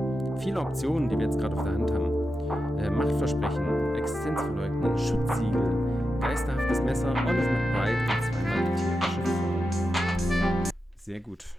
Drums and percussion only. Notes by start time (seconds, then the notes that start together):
0.30 clap
0.42 open hi-hat
0.65 clap
0.88 open hi-hat
1.35 open hi-hat
1.58 clap
1.81 open hi-hat
2.28 open hi-hat
2.51 clap
2.63 clap
2.74 open hi-hat
3.21 open hi-hat
3.44 clap
3.67 open hi-hat
4.02 clap
4.14 open hi-hat
4.26 open hi-hat
4.37 clap
4.60 open hi-hat
5.07 open hi-hat
5.30 clap
5.54 open hi-hat
6.00 open hi-hat
6.23 clap
6.35 clap
6.46 open hi-hat
6.93 open hi-hat
7.16 clap
7.40 open hi-hat
7.75 clap
7.86 open hi-hat
8.09 clap
8.33 open hi-hat
8.79 open hi-hat
9.02 clap
9.26 open hi-hat
9.72 open hi-hat
9.95 clap
10.07 clap
10.19 open hi-hat
10.65 open hi-hat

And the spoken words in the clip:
viele Optionen, die wir jetzt gerade auf der Hand haben. Äh, Machtversprechen, Existenzverleugnen, Schutzsiegel, geisterhaftes Messer, Olive McBride und zweimal ätherische Form. Sehr gut.